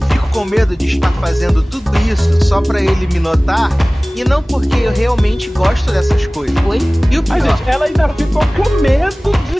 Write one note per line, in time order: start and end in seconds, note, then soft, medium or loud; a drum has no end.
0.01 0.32 C#2 loud
0.01 snare medium
0.01 closed hi-hat medium
0.01 shaker soft
0.11 kick loud
0.11 snare loud
0.11 clap loud
0.11 closed hi-hat medium
0.11 tambourine medium
0.11 shaker soft
0.25 snare medium
0.34 0.54 F#4 loud
0.34 open hi-hat loud
0.34 tambourine medium
0.34 shaker medium
0.48 closed hi-hat soft
0.48 closed hi-hat medium
0.48 shaker soft
0.57 kick loud
0.57 closed hi-hat medium
0.57 tambourine medium
0.57 shaker soft
0.80 1.15 C#2 loud
0.80 open hi-hat loud
0.80 tambourine medium
0.80 shaker medium
0.94 closed hi-hat medium
0.94 shaker soft
1.03 kick loud
1.03 snare loud
1.03 clap loud
1.03 closed hi-hat medium
1.03 tambourine medium
1.03 shaker soft
1.17 1.61 B1 loud
1.17 snare soft
1.26 1.46 G#4 medium
1.26 open hi-hat loud
1.26 tambourine medium
1.26 shaker medium
1.40 closed hi-hat medium
1.40 shaker soft
1.49 kick loud
1.49 closed hi-hat medium
1.49 open hi-hat medium
1.49 shaker soft
1.72 snare soft
1.72 open hi-hat loud
1.72 tambourine medium
1.72 shaker medium
1.86 2.17 C#2 loud
1.86 closed hi-hat medium
1.86 shaker soft
1.95 kick loud
1.95 snare loud
1.95 clap loud
1.95 closed hi-hat medium
1.95 tambourine medium
1.95 shaker soft
2.09 snare soft
2.18 2.53 E2 loud
2.18 2.65 G#4 loud
2.18 snare soft
2.18 open hi-hat loud
2.18 tambourine medium
2.18 shaker medium
2.32 closed hi-hat medium
2.32 shaker soft
2.41 kick loud
2.41 closed hi-hat medium
2.41 tambourine medium
2.41 shaker soft
2.55 2.86 C#2 loud
2.65 open hi-hat loud
2.65 tambourine medium
2.65 shaker medium
2.78 closed hi-hat medium
2.78 shaker soft
2.87 3.22 C#2 loud
2.87 kick loud
2.87 snare loud
2.87 clap loud
2.87 closed hi-hat medium
2.87 tambourine medium
2.87 shaker soft
3.11 snare medium
3.11 open hi-hat loud
3.11 tambourine medium
3.11 shaker medium
3.25 closed hi-hat medium
3.25 shaker soft
3.34 3.69 C#2 loud
3.34 kick loud
3.34 closed hi-hat medium
3.34 tambourine medium
3.34 shaker soft
3.57 open hi-hat loud
3.57 tambourine medium
3.57 shaker medium
3.71 4.02 C#2 loud
3.71 snare medium
3.71 closed hi-hat medium
3.71 shaker soft
3.80 kick loud
3.80 snare loud
3.80 clap loud
3.80 closed hi-hat medium
3.80 tambourine medium
3.80 shaker soft
3.94 snare medium
4.03 4.23 F#4 loud
4.03 open hi-hat loud
4.03 tambourine medium
4.03 shaker medium
4.17 closed hi-hat soft
4.17 closed hi-hat medium
4.17 shaker soft
4.26 kick loud
4.26 closed hi-hat medium
4.26 tambourine medium
4.26 shaker soft
4.49 4.84 C#2 loud
4.49 open hi-hat loud
4.49 tambourine medium
4.49 shaker medium
4.63 closed hi-hat medium
4.63 shaker soft
4.72 4.92 B4 medium
4.72 kick loud
4.72 snare loud
4.72 clap loud
4.72 closed hi-hat medium
4.72 tambourine medium
4.72 shaker soft
4.86 5.30 B1 medium
4.86 snare soft
4.95 open hi-hat loud
4.95 tambourine medium
4.95 shaker medium
5.09 closed hi-hat medium
5.09 shaker soft
5.18 5.27 F#4 medium
5.18 kick loud
5.18 closed hi-hat medium
5.18 open hi-hat medium
5.18 shaker soft
5.32 5.38 F#4 medium
5.41 snare soft
5.41 open hi-hat loud
5.41 tambourine medium
5.41 shaker medium
5.55 5.86 C#2 loud
5.55 closed hi-hat medium
5.55 shaker soft
5.64 kick loud
5.64 snare loud
5.64 clap loud
5.64 closed hi-hat medium
5.64 tambourine medium
5.64 shaker soft
5.78 snare soft
5.87 6.22 C#2 medium
5.87 5.96 G#4 medium
5.87 open hi-hat loud
5.87 tambourine medium
5.87 shaker medium
6.01 6.07 G#4 medium
6.01 closed hi-hat medium
6.01 shaker soft
6.11 kick loud
6.11 snare loud
6.11 clap medium
6.11 closed hi-hat medium
6.11 tambourine medium
6.11 shaker soft
6.34 snare soft
6.34 open hi-hat loud
6.34 tambourine medium
6.34 shaker medium
6.48 6.78 C#2 loud
6.48 snare loud
6.48 closed hi-hat medium
6.48 tambourine medium
6.48 shaker soft
6.57 kick loud
6.57 clap loud
6.57 closed hi-hat medium
6.57 shaker soft
6.71 snare soft
6.71 tambourine medium
6.80 7.02 E2 loud
6.80 snare loud
6.80 open hi-hat loud
6.80 tambourine medium
6.80 shaker medium
6.94 closed hi-hat medium
6.94 shaker soft
7.03 7.38 G#1 loud
7.03 7.16 G#3 medium
7.03 7.16 D#4 medium
7.03 7.16 B4 loud
7.03 kick loud
7.03 closed hi-hat medium
7.03 ride medium
7.03 tambourine medium
7.03 shaker soft
7.26 open hi-hat loud
7.26 ride medium
7.26 tambourine medium
7.26 shaker medium
7.40 7.71 G#1 loud
7.40 snare medium
7.40 closed hi-hat medium
7.40 shaker soft
7.49 kick loud
7.49 snare loud
7.49 clap loud
7.49 closed hi-hat medium
7.49 ride medium
7.49 tambourine medium
7.49 shaker soft
7.63 snare medium
7.72 7.92 F#4 medium
7.72 open hi-hat loud
7.72 ride medium
7.72 tambourine medium
7.72 shaker medium
7.86 closed hi-hat medium
7.86 closed hi-hat soft
7.86 shaker soft
7.95 kick loud
7.95 closed hi-hat medium
7.95 ride medium
7.95 tambourine medium
7.95 shaker soft
8.09 8.26 G#3 medium
8.09 8.26 D#4 medium
8.09 8.26 C#5 medium
8.18 8.53 G#1 loud
8.18 open hi-hat loud
8.18 ride medium
8.18 tambourine medium
8.18 shaker medium
8.32 closed hi-hat medium
8.32 shaker soft
8.41 kick loud
8.41 snare loud
8.41 clap loud
8.41 closed hi-hat medium
8.41 ride medium
8.41 tambourine medium
8.41 shaker soft
8.55 8.99 F#1 loud
8.55 8.63 G#3 loud
8.55 8.63 D#4 medium
8.55 8.63 B4 loud
8.55 snare soft
8.64 8.83 G#3 medium
8.64 8.83 D#4 medium
8.64 8.85 G#4 medium
8.64 8.83 C#5 loud
8.64 open hi-hat loud
8.64 ride medium
8.64 tambourine medium
8.64 shaker medium
8.78 closed hi-hat medium
8.78 shaker soft
8.88 9.01 G#3 loud
8.88 9.01 D#4 medium
8.88 9.01 B4 loud
8.88 kick loud
8.88 closed hi-hat medium
8.88 open hi-hat medium
8.88 ride medium
8.88 shaker soft
9.11 snare soft
9.11 open hi-hat loud
9.11 ride medium
9.11 tambourine medium
9.11 shaker medium
9.25 9.54 G#1 loud
9.25 closed hi-hat medium
9.25 shaker soft
9.34 kick loud
9.34 snare loud
9.34 clap loud
9.34 closed hi-hat medium
9.34 ride medium
9.34 tambourine medium
9.34 shaker soft
9.48 snare soft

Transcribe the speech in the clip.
Fico com medo de estar fazendo tudo isso só pra ele me notar e não porque eu realmente gosto dessas coisas. Oi? E o Ai, pior, gente, ela ainda ficou com medo de